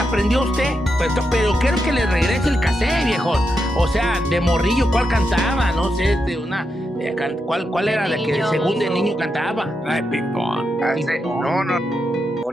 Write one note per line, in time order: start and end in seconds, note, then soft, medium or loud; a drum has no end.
0.00 0.17 B1 loud
0.00 0.19 B2 medium
0.00 0.41 D#3 medium
0.00 0.40 F#3 medium
0.00 0.86 B3 loud
0.00 2.63 B3 medium
0.00 1.09 D#4 medium
0.00 2.63 F#4 medium
0.00 2.63 D#5 medium
0.00 0.67 F#5 loud
0.00 0.78 G#5 medium
0.00 0.86 B5 medium
0.00 0.82 D#6 medium
0.08 closed hi-hat medium
0.19 0.84 B1 loud
0.19 kick medium
0.19 closed hi-hat medium
0.30 closed hi-hat medium
0.41 1.30 F#3 medium
0.41 1.67 C#6 medium
0.41 closed hi-hat soft
0.53 closed hi-hat medium
0.64 1.07 D#3 medium
0.64 closed hi-hat medium
0.86 1.30 B1 loud
0.86 1.99 B2 medium
0.86 1.15 B5 loud
0.86 1.29 F6 loud
0.86 kick loud
0.86 closed hi-hat medium
0.98 closed hi-hat medium
1.09 2.21 D#3 medium
1.09 1.37 A#5 medium
1.09 closed hi-hat medium
1.20 closed hi-hat medium
1.31 1.53 B1 loud
1.31 2.20 F#3 medium
1.31 1.60 B5 medium
1.31 2.18 D#6 medium
1.31 closed hi-hat medium
1.54 1.97 B1 loud
1.54 2.67 B3 loud
1.54 1.82 A#5 medium
1.54 kick loud
1.54 closed hi-hat medium
1.66 closed hi-hat medium
1.76 2.67 D#4 medium
1.76 3.12 B5 medium
1.76 snare loud
1.89 closed hi-hat medium
1.99 2.21 B1 loud
1.99 2.89 G#5 medium
1.99 kick medium
1.99 closed hi-hat medium
2.10 closed hi-hat medium
2.22 2.43 F#2 loud
2.22 2.67 F#3 medium
2.22 2.43 F6 medium
2.22 kick loud
2.22 snare medium
2.34 closed hi-hat medium
2.44 2.66 B1 loud
2.44 2.67 D#3 medium
2.44 2.66 F#5 medium
2.44 2.66 F#6 medium
2.44 kick loud
2.44 closed hi-hat medium
2.67 3.10 A#1 loud
2.67 3.79 A#2 medium
2.67 6.24 A#3 medium
2.67 6.24 F4 medium
2.67 6.24 C#5 medium
2.67 4.27 F#5 loud
2.67 3.09 A#5 loud
2.67 kick loud
2.67 closed hi-hat medium
2.78 closed hi-hat medium
2.89 4.02 C#3 medium
2.89 4.39 G#5 medium
2.89 closed hi-hat medium
3.01 closed hi-hat medium
3.12 4.01 F3 medium
3.12 3.33 C#6 medium
3.12 closed hi-hat medium
3.34 3.71 A#1 loud
3.34 4.47 A#3 medium
3.34 3.63 A#5 loud
3.34 3.56 B5 medium
3.34 kick loud
3.34 closed hi-hat medium
3.47 closed hi-hat medium
3.57 4.70 C#4 medium
3.57 4.47 B5 medium
3.57 4.43 C#6 medium
3.57 snare loud
3.69 3.79 C#2 loud
3.69 closed hi-hat medium
3.79 4.26 G#1 loud
3.79 kick medium
3.79 closed hi-hat medium
3.91 closed hi-hat medium
4.02 4.91 F3 loud
4.02 5.28 C#6 medium
4.02 closed hi-hat soft
4.14 closed hi-hat medium
4.25 4.38 F2 loud
4.25 4.68 C#3 medium
4.25 closed hi-hat medium
4.37 4.47 G#1 loud
4.47 4.71 A#1 loud
4.47 5.60 A#2 medium
4.47 4.76 B5 loud
4.47 4.90 D#6 medium
4.47 kick loud
4.47 closed hi-hat medium
4.59 closed hi-hat medium
4.70 4.81 B1 loud
4.70 5.82 C#3 medium
4.70 4.98 A#5 medium
4.70 closed hi-hat medium
4.81 4.92 A#1 loud
4.81 kick loud
4.81 closed hi-hat medium
4.92 5.14 A#1 loud
4.92 5.81 F3 medium
4.92 5.21 B5 medium
4.92 5.79 C#6 medium
4.92 closed hi-hat medium
5.15 5.58 A#1 loud
5.15 6.28 A#3 medium
5.15 5.43 A#5 medium
5.15 kick loud
5.15 open hi-hat medium
5.27 closed hi-hat medium
5.37 6.28 C#4 medium
5.37 5.66 B5 medium
5.37 snare loud
5.50 closed hi-hat medium
5.60 6.03 A#1 loud
5.60 7.00 A#5 medium
5.60 kick medium
5.60 closed hi-hat medium
5.71 closed hi-hat medium
5.82 6.28 F3 loud
5.82 closed hi-hat medium
5.95 closed hi-hat soft
6.05 6.27 A#1 loud
6.05 6.28 C#3 medium
6.05 7.55 G#5 medium
6.05 kick loud
6.05 closed hi-hat medium
6.28 7.40 B2 medium
6.28 9.85 B2 medium
6.28 9.85 F#3 medium
6.28 9.85 D#4 medium
6.28 8.71 F#4 loud
6.50 7.63 D#3 medium
6.50 8.78 G#4 medium
6.73 7.62 F#3 medium
6.95 8.08 B3 medium
6.95 7.24 A#4 medium
7.18 8.31 D#4 medium
7.18 8.07 B4 medium
7.63 8.52 F#3 medium
7.63 9.54 C#5 medium
7.86 8.29 D#3 medium
8.08 9.21 B2 medium
8.08 8.36 B4 loud
8.30 9.43 D#3 medium
8.30 8.59 A#4 medium
8.53 9.42 F#3 medium
8.53 8.81 B4 medium
8.75 9.89 B3 medium
8.75 9.04 A#4 medium
8.98 9.88 D#4 medium
8.98 10.62 B4 medium
9.21 10.11 G#4 medium
9.44 9.89 F#3 medium
9.66 9.88 D#3 medium
9.66 9.88 F#4 medium
9.88 11.01 A#2 medium
9.88 12.43 A#2 medium
9.88 12.43 F3 medium
9.88 12.43 C#4 medium
9.88 12.32 F#4 loud
10.11 11.24 C#3 medium
10.11 12.38 G#4 medium
10.34 11.22 F3 medium
10.56 10.85 A#4 medium
10.79 11.92 C#4 medium
10.79 11.68 B4 medium
11.24 12.13 F3 medium
11.24 12.43 C#5 medium
11.46 11.90 C#3 medium
11.69 12.43 A#2 medium
11.69 11.97 B4 loud
11.91 12.43 C#3 medium
11.91 12.20 A#4 medium
12.14 12.43 F3 medium
12.14 12.43 B4 medium
12.37 12.43 A#3 medium
12.37 12.43 A#4 medium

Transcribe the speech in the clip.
aprendió usted, pues, to- pero quiero que le regrese el cassette, viejón. O sea, de morrillo, ¿cuál cantaba? No sé, este, una, eh, can- ¿cuál, cuál era la que según de niño cantaba? La de ping-pong. Ping-pong. no, no, o